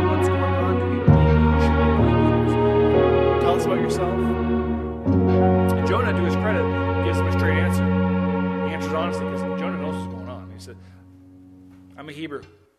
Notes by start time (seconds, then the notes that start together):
Already playing: F#2 C#3 G#3 D#4 F#4 C#5
0.17 C#4
0.61 B3
1.06 D#2 A#3 A#4
1.51 C#4
1.97 A#2 D#4 G#4
2.44 D#4
2.93 A#3 C#4 F#4 C#5
3.44 B3
3.95 A#3 F#4
5.05 F#2 C#4 A#4
5.13 F#3
5.20 A#3
5.27 F#4
5.34 C#5
5.41 F#5